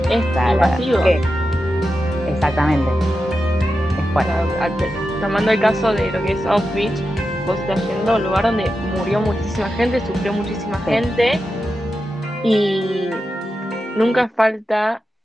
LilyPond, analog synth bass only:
\new Staff \with { instrumentName = "Analog synth bass" } { \clef bass \time 4/4 \key ees \major \tempo 4 = 101 ees,8 ees,8. r16 ees,8 ees,8 f,8 ees,8 d,8 | ees,8 ees,8. r16 ees,8 ees,8 f,8 ees,8 f,,8 | g,,8 g,,8. r16 g,,8 g,,8 aes,,8 g,,8 g,,8 | f,,8 f,,8. r16 f,,8 bes,,8 c,8 bes,,8 aes,,8 |
bes,,8 r16 bes,,16 bes,,8 bes,,8. r16 bes,,8 bes,,8 d,8 | r1 | }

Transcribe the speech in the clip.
Es invasivo. exactamente. Es fuerte. tomando el caso de lo que es Auschwitz, vos estás yendo a un lugar donde murió muchísima gente, sufrió muchísima gente y nunca falta,